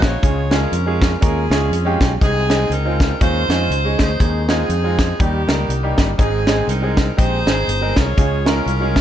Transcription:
Already playing: A#1 G#3 C4 D#4 F#4
0.02 F4 G#4 C#5, kick, snare, closed hi-hat
0.22 C#2 C#3 G#3 C#4 F4 G#4, kick, closed hi-hat
0.50 G#3 C#4 F4 G#4 A#4, snare, closed hi-hat
0.72 F2, closed hi-hat
0.86 G#3 C#4 F4 G#4
1.02 kick, snare, closed hi-hat
1.21 D#2 G#3 C#4 F4 G#4 A#4, kick, closed hi-hat
1.50 C#2 G#3 C#4 F4 G#4, snare, closed hi-hat
1.70 F2, closed hi-hat
1.85 G#3 C#4 F4 G4
2.00 B1, kick, snare, closed hi-hat
2.21 C2 C3 G#3 C4 D#4 G#4, kick, closed hi-hat
2.49 G#3 C4 D#4 G#4, snare, closed hi-hat
2.70 C#2 D#4 A#4, closed hi-hat
2.85 G#3 C4 D#4 F4
3.00 kick, snare, closed hi-hat
3.21 D#2 D#3 G#3 C#4 D#4 F4 G#4 C5, kick, closed hi-hat
3.48 F2 G#3 C#4 D#4 F4, snare, closed hi-hat
3.70 C#2, closed hi-hat
3.85 G#3 C#4 D#4 G#4
3.99 D2 D#4 G#4 C5, kick, snare, closed hi-hat
4.20 D#2 D#3 G#3 C4 D#4 G#4, kick, closed hi-hat
4.48 G#3 C4 D#4 F4 G#4, snare, closed hi-hat
4.69 F2, closed hi-hat
4.84 G#3 C4 D#4 F4
4.99 kick, snare, closed hi-hat
5.19 D#2 D#3 G3 A#3 D#4 G4, kick, closed hi-hat
5.47 C#2 G3 A#3 D#4 A#4, snare, closed hi-hat
5.68 C2, closed hi-hat
5.83 G3 A#3 D#4 G4
5.98 G1, kick, snare, closed hi-hat
6.18 G#1 G#2 G#3 C4 D#4 G#4, kick, closed hi-hat
6.47 G#3 C4 D#4 G#4, snare, closed hi-hat
6.68 C2 D#4 A#4, closed hi-hat
6.82 G#3 C4 D#4 G#4
6.97 kick, snare, closed hi-hat
7.17 A#1 G#3 C4 D#4 G4 G#4 C5, kick, closed hi-hat
7.46 G#1 G#3 C4 D#4 G#4, snare, closed hi-hat
7.68 G1, closed hi-hat
7.81 G#3 C4 D#4 A#4
7.96 C2 F4 G#4 C#5, kick, snare, closed hi-hat
8.17 C#2 C#3 G#3 C#4 F4 G#4, kick, closed hi-hat
8.45 G#3 C#4 F4 A#4, snare, closed hi-hat
8.66 C2, closed hi-hat
8.80 G#3 C#4 F4 G#4
8.96 kick, snare, closed hi-hat

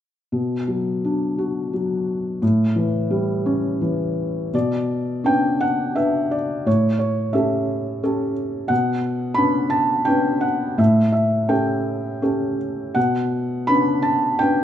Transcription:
0.32 B2
0.68 F#3
1.04 D4
1.38 F#4
1.73 F#3
2.42 A2
2.76 E3
3.10 G3
3.46 C#4
3.81 E3
4.54 B2 D5
5.24 C#4 D4 B4 G5
5.61 F#5
5.96 B3 D4 B4 E5
6.31 D5
6.66 A2 C#5
6.99 C#5
7.33 C#4 G4 A4 E5
8.03 C#4 G4 A4
8.68 B2 F#5
9.34 C#4 D4 B4 B5
9.70 A5
10.05 C#4 D4 B4 G5
10.41 F#5
10.78 A2 E5
11.12 E5
11.48 C#4 G4 A4 G5
12.22 C#4 G4 A4
12.95 B2 F#5
13.67 C#4 D4 B4 B5
14.02 A5
14.39 C#4 D4 B4 G5

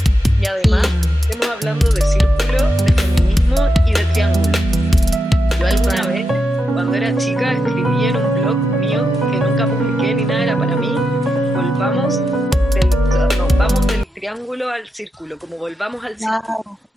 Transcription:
0.06 G1, kick, closed hi-hat
0.25 G2, kick, closed hi-hat
0.45 closed hi-hat
0.64 D2, kick
0.84 snare, clap, closed hi-hat
1.03 closed hi-hat
1.23 closed hi-hat
1.32 closed hi-hat
1.42 snare, clap
1.61 D3, closed hi-hat
1.81 G1, kick, closed hi-hat
1.86 closed hi-hat
1.91 closed hi-hat
1.96 closed hi-hat
2.00 D5, closed hi-hat
2.20 G1 D5, kick
2.40 D3, snare, clap, closed hi-hat
2.49 cross-stick
2.59 B3, closed hi-hat
2.69 G2
2.79 G3, closed hi-hat
2.88 D2, kick
2.98 G3, snare, clap, open hi-hat
3.17 E1 E3, kick, closed hi-hat
3.37 E1, kick, closed hi-hat
3.56 E5, closed hi-hat
3.66 B1
3.75 E2 E5, kick
3.95 E3, snare, clap, closed hi-hat
4.15 B3, closed hi-hat
4.34 G3, closed hi-hat
4.44 closed hi-hat
4.54 snare, clap
4.64 G1
4.73 E3, closed hi-hat
4.78 E2
4.93 E1, kick, closed hi-hat
4.98 closed hi-hat
5.03 closed hi-hat
5.07 closed hi-hat
5.12 E5, closed hi-hat
5.32 B1 E5, kick
5.51 E3, snare, clap, closed hi-hat
5.61 cross-stick
5.71 G1 B3, cross-stick, closed hi-hat
5.77 B1, closed hi-hat
5.84 closed hi-hat
5.90 G3, closed hi-hat
5.97 closed hi-hat
6.03 closed hi-hat
6.09 G3
6.29 B2 D3 C#4 B4 C#5
6.58 B3 B4
6.68 A#3 C#4 A#4
6.88 B3 C#4 B4
7.07 B2
7.17 C#4 C#5
7.27 F#3
7.36 B3 B4
7.46 D3
7.65 D3 A#3 A#4
7.85 B2 B3 B4
8.14 C#4 C#5
8.24 C#4 C#5
8.43 B3 C#4 B4
8.63 B2
8.73 C#4 C#5
8.83 F#3
8.92 D4 D5
9.02 D3
9.21 D3 B3 B4
9.41 B2 B3 C#4 C#5
9.70 B3 B4
9.80 A#3 C#4 A#4
9.99 B3 C#4 B4
10.19 B2
10.29 C#4 C#5
10.38 F#3
10.48 B3 B4
10.57 D3
10.77 D3 A#3 A#4
10.96 B2 B3 B4
11.26 C#4 C#5
11.36 C#4 C#5
11.55 B3 C#4 B4
11.74 B2
11.84 C#4 C#5
11.94 F#3
12.04 D4 D5
12.14 D3
12.33 D3 B3 B4
12.52 G1 D3 C#4 G4 C#5, kick, closed hi-hat
12.72 closed hi-hat
12.82 G1 B3 B4, kick
12.91 A#3 A#4 D5, closed hi-hat
13.11 B3 B4 D5
13.30 D3, snare, clap, closed hi-hat
13.40 C#4 C#5
13.50 G1 B3, kick, closed hi-hat
13.60 B3 B4
13.69 G3, closed hi-hat
13.76 closed hi-hat
13.82 closed hi-hat
13.89 A#3 A#4, snare, clap

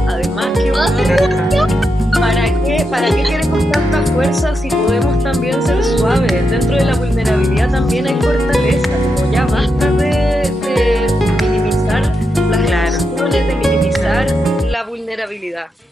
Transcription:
Already playing: G#3 C#4 F#4 A#4
0.10 cabasa
0.23 low conga, cabasa
0.39 G#3 C#4 F#4 C#5, cabasa
0.55 A#4, kick, cabasa
0.71 G#3 C#4 F#4 A#4, cabasa
0.87 G#1, cabasa
0.99 G#4
1.05 low conga, cabasa
1.17 G#3 C#4 F#4 A#4, finger snap, kick, cabasa
1.37 cabasa
1.50 G#1, high conga, cabasa
1.68 G#3 C#4 F#4 A#4, low conga, cabasa
1.82 kick, cabasa
2.00 high conga, cabasa
2.13 G#3 C#4 F4 F#4 A#4, cabasa
2.33 cabasa
2.45 F3 C#4 D#4 G#4, kick, cabasa
2.65 cabasa
2.78 low conga, cabasa
2.96 F3 C#4 D#4 A#4, cabasa
3.10 G#4, kick, cabasa
3.27 F3 C#4 D#4 G#4, cabasa
3.42 D#2, cabasa
3.55 G#4
3.59 low conga, cabasa
3.73 G#2 F3 C#4 D#4 F4 G#4, finger snap, kick, cabasa
3.92 cabasa
4.06 D#2, cabasa
4.23 F3 C#4 D#4 G#4, low conga, cabasa
4.38 kick, cabasa
4.56 cabasa
4.69 F3 C#4 D#4 F4 G#4, cabasa
4.88 G#2, cabasa
5.01 A#1 D#3 A#3 C4 G#4, kick, cabasa
5.20 cabasa
5.33 low conga, cabasa
5.50 D#3 A#3 C4 A#4, cabasa
5.65 A#4, kick, cabasa
5.82 D#3 A#3 C4 G#4, cabasa
5.97 A#1, cabasa
6.10 G#4
6.15 low conga, cabasa
6.28 D#3 A#3 C4 F4 G#4, finger snap, kick, cabasa
6.48 cabasa
6.61 A#1, high conga, cabasa
6.78 D#3 A#3 C4 G#4, low conga, cabasa
6.93 kick, cabasa
7.10 high conga, cabasa
7.24 C#2 D#3 B3 C#4 F#4, cabasa
7.44 cabasa
7.56 D#3 B3 C#4 F#4, kick, cabasa
7.76 cabasa
7.88 low conga, cabasa
8.06 D#3 B3 C#4 G#4, cabasa
8.21 A#4, kick, cabasa
8.37 D#3 B3 C#4 F#4, cabasa
8.52 C#2 B4, cabasa
8.70 low conga, cabasa
8.82 F#2 D#3 B3 C#4 F#4, finger snap, kick, cabasa
9.03 cabasa
9.16 C#2, cabasa
9.32 D#3 B3 C#4 F#4, low conga, cabasa
9.48 C#2, kick, cabasa
9.67 cabasa
9.78 D#3 B3 C#4 F#4, cabasa
9.98 F#2, cabasa
10.10 G#1 G#3 C#4 F#4 A#4, kick, cabasa
10.31 cabasa
10.43 low conga, cabasa
10.61 G#3 C#4 F#4 C#5, cabasa
10.76 A#4, kick, cabasa
10.93 G#3 C#4 F#4 A#4, cabasa
11.08 G#1, cabasa
11.21 G#4
11.25 low conga, cabasa
11.39 G#3 C#4 F#4 A#4, finger snap, kick, cabasa
11.58 cabasa
11.71 G#1, high conga, cabasa
11.88 G#3 C#4 F#4 A#4, low conga, cabasa
12.03 kick, cabasa
12.21 high conga, cabasa
12.35 G#3 C#4 F4 F#4 A#4, cabasa
12.53 cabasa
12.66 F3 C#4 D#4 G#4, kick, cabasa
12.86 cabasa
12.99 low conga, cabasa
13.16 F3 C#4 D#4 A#4, cabasa
13.31 G#4, kick, cabasa
13.48 F3 C#4 D#4 G#4, cabasa
13.63 D#2 C#5, cabasa
13.81 low conga, cabasa
13.94 G#2 F3 C#4 D#4 G#4, finger snap, kick, cabasa
14.14 cabasa
14.27 D#2, cabasa
14.43 F3 C#4 D#4 G#4, low conga, cabasa
14.59 kick, cabasa

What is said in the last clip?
Además que ¿Para qué, ¿Para qué queremos tanta fuerza si podemos también ser suaves? Dentro de la vulnerabilidad también hay fortaleza, como ya basta de, minimizar las emociones, de minimizar la vulnerabilidad,